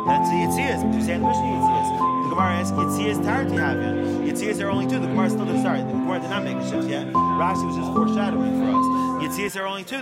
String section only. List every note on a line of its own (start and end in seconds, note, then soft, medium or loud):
0.00 2.34 A3 medium
0.05 2.36 F2 medium
0.05 2.35 C3 medium
2.38 4.70 G2 medium
2.38 5.90 F3 medium
2.38 4.71 B3 medium
4.73 7.12 C3 medium
4.73 5.93 A3 medium
5.95 7.14 G3 medium
5.95 7.14 E4 medium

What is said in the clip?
That's the Yitzias. Because we say in the Mishnah Yitzias. The Gemara asks Yitzias Tarti Havyan. Yitzias are only two. The Gemara still did sorry. The Gemara did not make a shift yet. Rashi was just foreshadowing for us. Yitzias are only two.